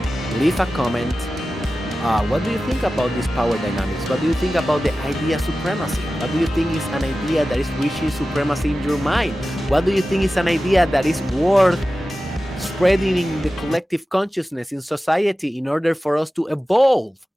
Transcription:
Already playing: tonewheel organ C6
0.04 picked electric bass C2, clean electric guitar C3 G3 C4 D#4 G4 D5, tonewheel organ G4 D5 D#5, kick, crash
0.31 clean electric guitar C3 G3 C4 D#4 G4 D5, ride
0.44 picked electric bass A#1
0.57 clean electric guitar C3 G3 C4 D#4 G4 D5, kick, snare, ride, tambourine
0.84 picked electric bass D#2, clean electric guitar D#3 F3 A#3 D#4 G4 D#5, distorted electric guitar G3, tonewheel organ F5 A#5, ride
1.10 picked electric bass D#2, clean electric guitar D#3 F3 A#3 D#4 G4 D#5, distorted electric guitar G3, kick, ride
1.36 clean electric guitar D#3 F3 A#3 D#4 G4 D#5, distorted electric guitar G3, ride
1.51 picked electric bass G2
1.63 clean electric guitar D#3 F3 A#3 D#4 G4 D#5, distorted electric guitar G3, kick, snare, ride, tambourine
1.91 picked electric bass D#2, clean electric guitar D#3 F3 A#3 D#4 G4 D#5, distorted electric guitar G3, snare, ride
2.17 picked electric bass G#1, distorted electric guitar G#2 D#3, clean electric guitar G#3 C4 D#4 G#4 C5, tonewheel organ G#4 C5 C6, kick, ride
2.43 distorted electric guitar G#2 D#3, clean electric guitar G#3 C4 D#4 G#4 C5, ride
2.58 picked electric bass G#1
2.71 distorted electric guitar G#2 D#3, clean electric guitar G#3 C4 D#4 G#4 C5, kick, snare, ride, tambourine
2.98 picked electric bass A#1, distorted electric guitar A#2 F3, clean electric guitar A#3 C4 F4 A#4, tonewheel organ A#4 F5 C6, ride
3.24 picked electric bass A#1, distorted electric guitar A#2 F3, clean electric guitar A#3 C4 F4 A#4, kick, ride
3.51 distorted electric guitar A#2 F3, clean electric guitar A#3 C4 F4 A#4, ride
3.66 picked electric bass C2
3.78 distorted electric guitar A#2 F3, clean electric guitar A#3 C4 F4 A#4, kick, snare, ride, tambourine
4.06 picked electric bass A#1, distorted electric guitar A#2 F3, clean electric guitar A#3 C4 F4 A#4, snare, ride
4.32 picked electric bass C2, clean electric guitar C3 G3 C4 D#4 G4 D5, tonewheel organ D#5 G5 D6, kick, crash
4.59 clean electric guitar C3 G3 C4 D#4 G4 D5, ride
4.71 picked electric bass G2
4.85 clean electric guitar C3 G3 C4 D#4 G4 D5, kick, snare, ride, tambourine
5.12 picked electric bass D#2, clean electric guitar D#3 F3 A#3 D#4 G4 D#5, distorted electric guitar G3, tonewheel organ A#4 F5 D#6, ride
5.39 picked electric bass D#2, clean electric guitar D#3 F3 A#3 D#4 G4 D#5, distorted electric guitar G3, kick, ride
5.66 clean electric guitar D#3 F3 A#3 D#4 G4 D#5, distorted electric guitar G3, ride
5.81 picked electric bass G2
5.93 clean electric guitar D#3 F3 A#3 D#4 G4 D#5, distorted electric guitar G3, kick, snare, ride, tambourine
6.20 picked electric bass D#2, clean electric guitar D#3 F3 A#3 D#4 G4 D#5, distorted electric guitar G3, ride
6.46 picked electric bass G#1, distorted electric guitar G#2 D#3, clean electric guitar G#3 C4 D#4 G#4 C5, tonewheel organ C5 D#5 G#5, kick, ride
6.74 distorted electric guitar G#2 D#3, clean electric guitar G#3 C4 D#4 G#4 C5, ride
6.87 picked electric bass G2
7.00 distorted electric guitar G#2 D#3, clean electric guitar G#3 C4 D#4 G#4 C5, kick, snare, ride, tambourine
7.26 picked electric bass C2, clean electric guitar C3 G3 C4 D#4 G4, tonewheel organ G5, ride
7.30 clean electric guitar C5
7.54 picked electric bass C2, clean electric guitar C3 G3 C4 D#4 G4 C5, kick, ride
7.80 clean electric guitar C3 G3 C4 D#4 G4 C5, ride
7.95 picked electric bass D#2
8.08 clean electric guitar C3 G3 C4 D#4 G4 C5, kick, snare, ride, tambourine
8.35 picked electric bass C2, clean electric guitar C3 G3 C4 D#4 G4 C5, ride
8.61 picked electric bass C2, clean electric guitar C3, distorted electric guitar G3 C4 D#4, kick
8.88 clean electric guitar D#4, closed hi-hat
9.01 picked electric bass C2
9.15 clean electric guitar C4, kick, snare
9.40 picked electric bass C2, clean electric guitar G4, closed hi-hat
9.56 snare
9.68 picked electric bass G2, clean electric guitar D#4, kick
9.95 clean electric guitar G4, closed hi-hat
10.09 picked electric bass D#2
10.22 clean electric guitar D#4, kick, snare
10.48 picked electric bass C2, distorted electric guitar C3 G3 D#4, clean electric guitar C4, snare, closed hi-hat
10.75 picked electric bass C2, clean electric guitar C3, distorted electric guitar G3 C4 D#4, kick
11.03 clean electric guitar D#4, closed hi-hat
11.15 picked electric bass C2
11.29 clean electric guitar C4, kick, snare
11.56 picked electric bass C2, clean electric guitar G4, closed hi-hat
11.70 snare
11.82 picked electric bass G2, clean electric guitar D#4, kick
12.10 clean electric guitar G4, closed hi-hat
12.23 picked electric bass D#2
12.36 clean electric guitar D#4, kick, snare
12.63 picked electric bass C2, distorted electric guitar G3 D#4, clean electric guitar C4, snare, closed hi-hat
12.67 distorted electric guitar C3
12.89 picked electric bass C2, distorted electric guitar C3 C4, clean electric guitar G3 A#3 D#4 G4, kick, crash
13.17 closed hi-hat
13.29 picked electric bass D#2
13.44 kick, snare
13.58 clean electric guitar G3 A#3 D#4 G4
13.70 picked electric bass C3, closed hi-hat

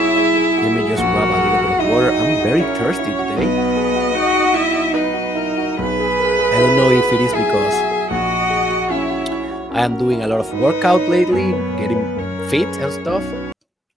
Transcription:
Already playing: grand piano B1 E4 F#4 G#4 A#4, cello E4, viola C#5, violin E5
0.16 grand piano E4, viola G#4
0.37 grand piano G#4
0.57 grand piano F#4
0.79 grand piano G#4
0.98 grand piano A#1, cello F#4, viola A#4, violin F#5
1.17 grand piano F#4
1.38 grand piano G#4
1.58 grand piano F#4
1.79 cello D#4, grand piano E4, viola F#4, violin D#5
2.00 grand piano F#4
2.20 grand piano E4, viola G#4
2.40 grand piano F#4
2.59 cello C#4, grand piano E4, viola A#4, violin C#5
2.79 grand piano F#4
2.99 grand piano E4, viola C#5
3.19 grand piano F#4
3.37 grand piano B1, cello B3, violin B4, viola D#5
3.57 grand piano F#4
3.77 grand piano G#4
3.95 grand piano F#4
4.15 grand piano D#4, cello F#4, violin F#5
4.34 grand piano F#4
4.53 grand piano E4, cello E4, violin E5
4.72 grand piano F#4
4.93 grand piano D#4, cello D#4, viola B4, violin D#5
5.13 grand piano F#4
5.35 grand piano E4, viola A#4
5.57 grand piano F#4
5.79 grand piano B1, viola G#4, cello B4, violin B5
6.00 grand piano G#4
6.19 grand piano A#4
6.39 grand piano G#4
6.57 grand piano E4, viola G#4
6.76 grand piano G#4
6.96 grand piano F#4
7.14 grand piano G#4
7.33 grand piano E4, cello G#4, viola E5, violin G#5
7.53 grand piano G#4
7.72 grand piano F#4
7.91 grand piano G#4
8.10 grand piano A#1, cello F#4, viola D#5, violin F#5
8.30 grand piano F#4
8.50 grand piano G#4
8.70 grand piano F#4
8.90 grand piano C#4, cello E4, viola C#5, violin E5
9.10 grand piano F#4
9.31 grand piano E4
9.51 grand piano F#4
9.71 grand piano C#4, viola A#4
9.91 grand piano F#4
10.12 grand piano E4
10.31 grand piano F#4
10.50 grand piano G#2, cello D#4, viola B4, violin D#5
10.72 grand piano B4
10.91 grand piano C#5
11.12 grand piano B4
11.32 grand piano F#2, cello B3, violin B4, viola C#5
11.53 grand piano B4
11.74 viola B4, grand piano C#5
11.96 grand piano B4
12.16 grand piano F#2, cello C#4, viola A#4, violin C#5
12.39 grand piano A#4
12.61 viola G#4, grand piano B4
12.84 grand piano A#4
13.08 grand piano B1, cello C#4, viola F#4, violin C#5
13.33 grand piano B4

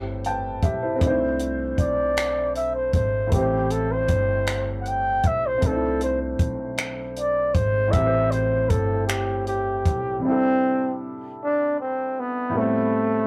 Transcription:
Already playing: upright bass G1, grand piano A2 A3 C4 G4 B4
0.24 grand piano B4 G5 A5, closed hi-hat
0.62 upright bass B1, grand piano G4 E5, kick, closed hi-hat
0.82 grand piano E4 C5
0.96 grand piano A3 C4
1.01 upright bass C2, grand piano D4 D#4, kick, closed hi-hat
1.07 grand piano E4 C5
1.39 closed hi-hat
1.78 upright bass B1, flugelhorn D5, kick, closed hi-hat
2.17 finger snap, closed hi-hat
2.55 flugelhorn E5, closed hi-hat
2.75 flugelhorn C5
2.93 upright bass G#1, flugelhorn C5, kick, closed hi-hat
3.27 grand piano A2 A3
3.32 upright bass A1, grand piano C4 G4, flugelhorn G4, kick, closed hi-hat
3.38 grand piano C5
3.70 flugelhorn A4, closed hi-hat
3.92 flugelhorn C5
4.08 upright bass G1, kick, closed hi-hat
4.47 finger snap, closed hi-hat
4.81 flugelhorn F#5
4.85 flugelhorn G5, closed hi-hat
5.23 upright bass B1, flugelhorn E5, kick, closed hi-hat
5.46 flugelhorn C5
5.58 grand piano A3 C4
5.62 upright bass C2, grand piano D4, kick, closed hi-hat
5.66 grand piano D#4 C5, flugelhorn A4
5.74 grand piano E4
6.01 flugelhorn C5, closed hi-hat
6.39 upright bass B1, kick, closed hi-hat
6.77 finger snap, closed hi-hat
7.16 flugelhorn D5, closed hi-hat
7.54 upright bass G#1, flugelhorn C5, kick, closed hi-hat
7.88 grand piano A2 A3, flugelhorn E5
7.93 upright bass A1, grand piano C4 G4, kick, closed hi-hat
7.99 grand piano A4
8.06 grand piano C5
8.31 flugelhorn C5, closed hi-hat
8.69 upright bass G1, flugelhorn A4, kick, closed hi-hat
9.07 flugelhorn G4, finger snap, closed hi-hat
9.47 flugelhorn G4, closed hi-hat
9.85 upright bass B1, kick, closed hi-hat
10.19 grand piano C3 G3
10.25 flugelhorn C4, grand piano D4 E4
10.31 grand piano A4
11.43 flugelhorn D4
11.80 flugelhorn C4
12.20 flugelhorn B3
12.49 grand piano A2 G3
12.55 flugelhorn A3, grand piano B3 C4
12.61 grand piano A4

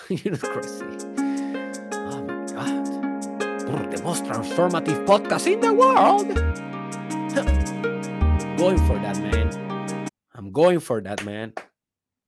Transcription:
0.43 string quartet G#3 A#3 C#4, ukulele G#4 C5, shaker
0.63 shaker
0.80 ukulele F4
1.00 shaker
1.17 ukulele C#4, shaker
1.37 shaker
1.54 ukulele C5
1.74 shaker
1.91 ukulele G#4, shaker
2.11 shaker
2.29 ukulele F4
2.48 shaker
2.66 ukulele C#4, shaker
2.85 shaker
3.03 ukulele C#4
3.22 shaker
3.40 ukulele G#4 C5, shaker
3.60 shaker
3.76 ukulele F4
3.97 shaker
4.14 ukulele C#4, shaker
4.33 shaker
4.51 ukulele C5
4.70 shaker
4.88 ukulele G#4, shaker
5.07 shaker
5.24 ukulele F4
5.44 shaker
5.62 ukulele C#4, shaker
5.82 shaker
5.99 ukulele C#4
6.19 shaker
6.36 analog synth bass D#2, string quartet C#3 G3 D#4, ukulele A#4 C#5, shaker
6.56 shaker
6.73 ukulele G4
6.92 shaker
7.10 ukulele D#4, shaker
7.30 shaker
7.36 shaker
7.42 shaker
7.47 analog synth bass C#2, ukulele C#5, shaker
7.54 shaker
7.60 shaker
7.66 shaker
7.84 ukulele A#4
8.03 shaker
8.21 analog synth bass D#2, ukulele G4
8.40 shaker
8.58 ukulele D#4, shaker
8.77 analog synth bass D#2, shaker
8.95 ukulele D#4
9.14 shaker
9.32 analog synth bass D#2, ukulele A#4 C#5, shaker
9.52 shaker
9.70 ukulele G4
9.88 shaker
10.06 ukulele D#4

